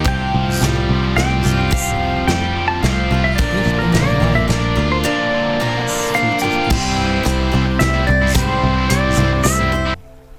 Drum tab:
CC |------|------|------|------|
HH |x-x-x-|x-x-x-|x-x-x-|------|
SD |--o-o-|--o-o-|--o-o-|------|
BD |o-----|o-----|o-----|------|

CC |x-----|------|
HH |--x-x-|x-x-x-|
SD |----o-|----o-|
BD |o-----|o-----|